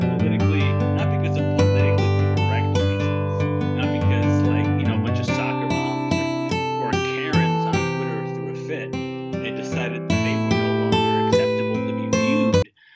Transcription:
0, 0, Header, 1, 2, 480
1, 0, Start_track
1, 0, Key_signature, 0, "major"
1, 0, Tempo, 801068
1, 235, Time_signature, 6, 3, 24, 8
1, 1680, Tempo, 826446
1, 4080, Tempo, 798935
1, 7497, End_track
2, 0, Start_track
2, 0, Title_t, "Steel-string acoustic guitar"
2, 0, Program_c, 0, 25
2, 0, Note_on_c, 0, 53, 63
2, 0, Note_on_c, 0, 55, 46
2, 0, Note_on_c, 0, 71, 93
2, 7, Note_on_c, 0, 47, 65
2, 114, Note_off_c, 0, 47, 0
2, 116, Note_on_c, 0, 45, 57
2, 208, Note_off_c, 0, 53, 0
2, 234, Note_off_c, 0, 45, 0
2, 238, Note_off_c, 0, 71, 0
2, 238, Note_on_c, 0, 43, 77
2, 240, Note_on_c, 0, 67, 51
2, 361, Note_on_c, 0, 50, 62
2, 478, Note_off_c, 0, 55, 0
2, 480, Note_on_c, 0, 59, 44
2, 584, Note_off_c, 0, 50, 0
2, 591, Note_on_c, 0, 50, 59
2, 829, Note_on_c, 0, 62, 48
2, 947, Note_off_c, 0, 43, 0
2, 950, Note_off_c, 0, 67, 0
2, 950, Note_on_c, 0, 43, 74
2, 952, Note_on_c, 0, 71, 106
2, 1067, Note_off_c, 0, 50, 0
2, 1074, Note_on_c, 0, 50, 63
2, 1184, Note_off_c, 0, 71, 0
2, 1186, Note_on_c, 0, 67, 81
2, 1304, Note_off_c, 0, 50, 0
2, 1311, Note_on_c, 0, 50, 60
2, 1417, Note_off_c, 0, 67, 0
2, 1420, Note_on_c, 0, 69, 84
2, 1646, Note_off_c, 0, 69, 0
2, 1648, Note_on_c, 0, 71, 92
2, 1649, Note_off_c, 0, 50, 0
2, 1650, Note_off_c, 0, 43, 0
2, 1650, Note_off_c, 0, 62, 0
2, 1655, Note_off_c, 0, 59, 0
2, 1674, Note_on_c, 0, 43, 74
2, 1792, Note_on_c, 0, 50, 62
2, 2019, Note_off_c, 0, 50, 0
2, 2026, Note_on_c, 0, 50, 57
2, 2147, Note_on_c, 0, 59, 43
2, 2274, Note_on_c, 0, 62, 45
2, 2375, Note_off_c, 0, 43, 0
2, 2382, Note_on_c, 0, 43, 69
2, 2498, Note_off_c, 0, 50, 0
2, 2505, Note_on_c, 0, 50, 62
2, 2627, Note_off_c, 0, 59, 0
2, 2634, Note_on_c, 0, 59, 47
2, 2741, Note_off_c, 0, 50, 0
2, 2748, Note_on_c, 0, 50, 51
2, 2867, Note_off_c, 0, 50, 0
2, 2870, Note_on_c, 0, 45, 60
2, 2994, Note_off_c, 0, 45, 0
2, 2996, Note_on_c, 0, 47, 54
2, 3083, Note_off_c, 0, 43, 0
2, 3089, Note_off_c, 0, 59, 0
2, 3089, Note_off_c, 0, 62, 0
2, 3103, Note_off_c, 0, 71, 0
2, 3117, Note_on_c, 0, 62, 87
2, 3118, Note_off_c, 0, 47, 0
2, 3120, Note_on_c, 0, 48, 65
2, 3364, Note_on_c, 0, 64, 84
2, 3595, Note_off_c, 0, 64, 0
2, 3602, Note_on_c, 0, 64, 87
2, 3832, Note_off_c, 0, 64, 0
2, 3834, Note_on_c, 0, 69, 96
2, 3842, Note_off_c, 0, 62, 0
2, 4072, Note_off_c, 0, 69, 0
2, 4075, Note_on_c, 0, 67, 86
2, 4316, Note_off_c, 0, 67, 0
2, 4318, Note_on_c, 0, 69, 92
2, 4324, Note_off_c, 0, 48, 0
2, 4324, Note_on_c, 0, 52, 62
2, 4556, Note_off_c, 0, 69, 0
2, 4558, Note_on_c, 0, 67, 86
2, 4570, Note_on_c, 0, 48, 65
2, 5278, Note_on_c, 0, 60, 48
2, 5518, Note_on_c, 0, 55, 49
2, 5749, Note_off_c, 0, 52, 0
2, 5752, Note_on_c, 0, 52, 55
2, 5760, Note_off_c, 0, 48, 0
2, 5964, Note_off_c, 0, 52, 0
2, 5965, Note_off_c, 0, 60, 0
2, 5977, Note_off_c, 0, 67, 0
2, 5980, Note_on_c, 0, 64, 97
2, 5993, Note_on_c, 0, 45, 64
2, 5994, Note_off_c, 0, 55, 0
2, 6226, Note_on_c, 0, 67, 92
2, 6465, Note_off_c, 0, 64, 0
2, 6475, Note_on_c, 0, 69, 108
2, 6715, Note_off_c, 0, 69, 0
2, 6717, Note_on_c, 0, 71, 106
2, 6952, Note_off_c, 0, 67, 0
2, 6969, Note_on_c, 0, 60, 45
2, 7197, Note_off_c, 0, 71, 0
2, 7199, Note_on_c, 0, 72, 98
2, 7203, Note_on_c, 0, 57, 58
2, 7412, Note_off_c, 0, 57, 0
2, 7416, Note_off_c, 0, 60, 0
2, 7437, Note_off_c, 0, 45, 0
2, 7438, Note_on_c, 0, 43, 66
2, 7439, Note_off_c, 0, 72, 0
2, 7445, Note_on_c, 0, 71, 113
2, 7497, Note_off_c, 0, 43, 0
2, 7497, Note_off_c, 0, 71, 0
2, 7497, End_track
0, 0, End_of_file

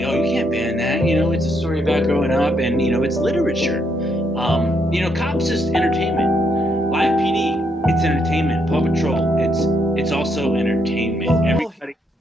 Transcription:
0, 0, Header, 1, 2, 480
1, 0, Start_track
1, 0, Key_signature, 1, "minor"
1, 0, Tempo, 868307
1, 562, Time_signature, 4, 2, 24, 8
1, 2476, Tempo, 845070
1, 4396, Tempo, 857143
1, 6485, End_track
2, 0, Start_track
2, 0, Title_t, "Grand piano"
2, 0, Program_c, 0, 0
2, 0, Control_c, 0, 64, 127
2, 0, Note_on_c, 0, 55, 29
2, 0, Note_on_c, 0, 59, 29
2, 0, Note_on_c, 0, 64, 32
2, 0, Note_on_c, 0, 74, 50
2, 0, Note_on_c, 0, 76, 46
2, 57, Note_off_c, 0, 64, 0
2, 67, Note_off_c, 0, 74, 0
2, 67, Note_on_c, 0, 74, 50
2, 73, Note_off_c, 0, 76, 0
2, 75, Note_off_c, 0, 55, 0
2, 75, Note_on_c, 0, 55, 28
2, 78, Note_off_c, 0, 59, 0
2, 78, Note_on_c, 0, 59, 30
2, 78, Note_on_c, 0, 64, 32
2, 539, Note_off_c, 0, 55, 0
2, 541, Note_off_c, 0, 59, 0
2, 541, Note_off_c, 0, 64, 0
2, 557, Note_off_c, 0, 74, 0
2, 557, Note_on_c, 0, 72, 49
2, 563, Note_on_c, 0, 40, 36
2, 570, Control_c, 0, 64, 0
2, 662, Control_c, 0, 64, 127
2, 1022, Note_off_c, 0, 40, 0
2, 1034, Note_off_c, 0, 72, 0
2, 1034, Note_on_c, 0, 71, 49
2, 1038, Note_on_c, 0, 55, 26
2, 1040, Note_on_c, 0, 59, 26
2, 1045, Note_on_c, 0, 64, 30
2, 1266, Note_on_c, 0, 72, 54
2, 1271, Note_off_c, 0, 71, 0
2, 1490, Note_off_c, 0, 55, 0
2, 1491, Note_off_c, 0, 59, 0
2, 1493, Note_off_c, 0, 64, 0
2, 1509, Note_on_c, 0, 55, 31
2, 1513, Note_on_c, 0, 59, 33
2, 1514, Note_on_c, 0, 64, 35
2, 1748, Note_on_c, 0, 74, 51
2, 1751, Note_off_c, 0, 72, 0
2, 1973, Note_off_c, 0, 55, 0
2, 1975, Note_off_c, 0, 59, 0
2, 1975, Note_off_c, 0, 64, 0
2, 1995, Note_on_c, 0, 55, 30
2, 1997, Note_on_c, 0, 59, 32
2, 2000, Note_on_c, 0, 64, 33
2, 2454, Note_off_c, 0, 55, 0
2, 2455, Note_off_c, 0, 59, 0
2, 2456, Note_off_c, 0, 64, 0
2, 2472, Note_on_c, 0, 76, 51
2, 2474, Note_off_c, 0, 74, 0
2, 2479, Note_on_c, 0, 40, 38
2, 2484, Control_c, 0, 64, 0
2, 2570, Control_c, 0, 64, 127
2, 2949, Note_off_c, 0, 40, 0
2, 2963, Note_on_c, 0, 55, 30
2, 2966, Note_on_c, 0, 59, 30
2, 2969, Note_on_c, 0, 64, 33
2, 3196, Note_on_c, 0, 78, 62
2, 3200, Note_off_c, 0, 76, 0
2, 3418, Note_off_c, 0, 55, 0
2, 3419, Note_off_c, 0, 59, 0
2, 3421, Note_off_c, 0, 64, 0
2, 3436, Note_on_c, 0, 79, 62
2, 3437, Note_off_c, 0, 78, 0
2, 3446, Note_on_c, 0, 55, 32
2, 3449, Note_on_c, 0, 59, 31
2, 3449, Note_on_c, 0, 64, 35
2, 3896, Note_off_c, 0, 79, 0
2, 3897, Note_off_c, 0, 55, 0
2, 3899, Note_off_c, 0, 59, 0
2, 3899, Note_off_c, 0, 64, 0
2, 3905, Note_on_c, 0, 79, 66
2, 3912, Note_on_c, 0, 55, 33
2, 3914, Note_on_c, 0, 59, 33
2, 3918, Note_on_c, 0, 64, 34
2, 4372, Note_off_c, 0, 55, 0
2, 4373, Note_off_c, 0, 59, 0
2, 4375, Note_off_c, 0, 64, 0
2, 4385, Note_on_c, 0, 78, 61
2, 4391, Note_off_c, 0, 79, 0
2, 4392, Note_on_c, 0, 40, 45
2, 4406, Control_c, 0, 64, 0
2, 4508, Control_c, 0, 64, 127
2, 4858, Note_off_c, 0, 40, 0
2, 4870, Note_on_c, 0, 55, 34
2, 4874, Note_on_c, 0, 59, 32
2, 4874, Note_on_c, 0, 64, 36
2, 5102, Note_on_c, 0, 76, 58
2, 5109, Note_off_c, 0, 78, 0
2, 5332, Note_off_c, 0, 55, 0
2, 5334, Note_off_c, 0, 59, 0
2, 5334, Note_off_c, 0, 64, 0
2, 5362, Note_on_c, 0, 55, 37
2, 5364, Note_on_c, 0, 59, 37
2, 5368, Note_on_c, 0, 64, 39
2, 5592, Note_off_c, 0, 76, 0
2, 5818, Note_off_c, 0, 55, 0
2, 5819, Note_off_c, 0, 59, 0
2, 5821, Note_off_c, 0, 64, 0
2, 5844, Note_on_c, 0, 55, 34
2, 5847, Note_on_c, 0, 59, 33
2, 5850, Note_on_c, 0, 64, 38
2, 6299, Note_off_c, 0, 55, 0
2, 6300, Note_off_c, 0, 59, 0
2, 6301, Note_off_c, 0, 64, 0
2, 6309, Note_on_c, 0, 76, 65
2, 6319, Note_on_c, 0, 40, 45
2, 6327, Control_c, 0, 64, 0
2, 6410, Control_c, 0, 64, 127
2, 6485, Note_off_c, 0, 40, 0
2, 6485, Note_off_c, 0, 76, 0
2, 6485, End_track
0, 0, End_of_file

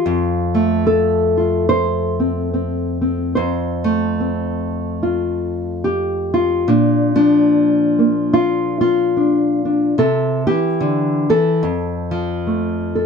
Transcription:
0, 0, Header, 1, 2, 480
1, 0, Start_track
1, 0, Key_signature, -1, "major"
1, 0, Tempo, 826446
1, 32, Time_signature, 4, 2, 24, 8
1, 7582, End_track
2, 0, Start_track
2, 0, Title_t, "Nylon-string guitar"
2, 0, Program_c, 0, 24
2, 0, Note_on_c, 0, 65, 76
2, 33, Note_on_c, 0, 41, 69
2, 317, Note_on_c, 0, 57, 55
2, 503, Note_on_c, 0, 69, 83
2, 791, Note_off_c, 0, 65, 0
2, 798, Note_on_c, 0, 65, 38
2, 979, Note_off_c, 0, 65, 0
2, 981, Note_on_c, 0, 72, 95
2, 1267, Note_off_c, 0, 69, 0
2, 1276, Note_on_c, 0, 60, 46
2, 1466, Note_off_c, 0, 60, 0
2, 1473, Note_on_c, 0, 60, 43
2, 1744, Note_off_c, 0, 60, 0
2, 1751, Note_on_c, 0, 60, 40
2, 1930, Note_off_c, 0, 57, 0
2, 1940, Note_off_c, 0, 72, 0
2, 1947, Note_on_c, 0, 72, 70
2, 1949, Note_off_c, 0, 41, 0
2, 1956, Note_on_c, 0, 41, 66
2, 2232, Note_on_c, 0, 57, 55
2, 2431, Note_off_c, 0, 60, 0
2, 2440, Note_on_c, 0, 60, 48
2, 2909, Note_off_c, 0, 72, 0
2, 2920, Note_on_c, 0, 65, 46
2, 3391, Note_off_c, 0, 60, 0
2, 3393, Note_on_c, 0, 67, 73
2, 3674, Note_off_c, 0, 65, 0
2, 3681, Note_on_c, 0, 65, 75
2, 3849, Note_off_c, 0, 57, 0
2, 3873, Note_off_c, 0, 67, 0
2, 3875, Note_off_c, 0, 41, 0
2, 3877, Note_off_c, 0, 65, 0
2, 3878, Note_on_c, 0, 46, 68
2, 3881, Note_on_c, 0, 62, 74
2, 4149, Note_off_c, 0, 62, 0
2, 4156, Note_on_c, 0, 53, 61
2, 4158, Note_on_c, 0, 62, 83
2, 4639, Note_on_c, 0, 58, 40
2, 4841, Note_on_c, 0, 65, 89
2, 5109, Note_off_c, 0, 65, 0
2, 5116, Note_on_c, 0, 65, 92
2, 5316, Note_off_c, 0, 62, 0
2, 5325, Note_on_c, 0, 62, 44
2, 5599, Note_off_c, 0, 62, 0
2, 5606, Note_on_c, 0, 62, 44
2, 5773, Note_off_c, 0, 53, 0
2, 5774, Note_off_c, 0, 58, 0
2, 5777, Note_off_c, 0, 62, 0
2, 5794, Note_off_c, 0, 46, 0
2, 5796, Note_off_c, 0, 65, 0
2, 5796, Note_on_c, 0, 48, 68
2, 5801, Note_on_c, 0, 69, 90
2, 6075, Note_off_c, 0, 48, 0
2, 6078, Note_off_c, 0, 69, 0
2, 6080, Note_on_c, 0, 52, 55
2, 6080, Note_on_c, 0, 67, 99
2, 6276, Note_on_c, 0, 50, 54
2, 6553, Note_off_c, 0, 52, 0
2, 6555, Note_off_c, 0, 50, 0
2, 6558, Note_off_c, 0, 67, 0
2, 6560, Note_on_c, 0, 52, 52
2, 6563, Note_on_c, 0, 69, 93
2, 6753, Note_on_c, 0, 41, 68
2, 6759, Note_off_c, 0, 52, 0
2, 7034, Note_on_c, 0, 53, 56
2, 7242, Note_on_c, 0, 57, 41
2, 7516, Note_off_c, 0, 69, 0
2, 7523, Note_on_c, 0, 69, 41
2, 7582, Note_off_c, 0, 41, 0
2, 7582, Note_off_c, 0, 53, 0
2, 7582, Note_off_c, 0, 57, 0
2, 7582, Note_off_c, 0, 69, 0
2, 7582, End_track
0, 0, End_of_file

